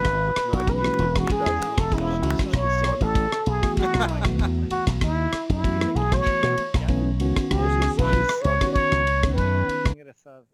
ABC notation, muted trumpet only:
X:1
M:4/4
L:1/16
Q:"Swing 16ths" 1/4=97
K:Bmix
V:1 name="Muted trumpet"
B3 F B3 F G3 A E3 z | c3 A3 G2 F3 z3 F2 | E3 E3 G c4 z4 z | G3 B3 c2 c4 B4 |]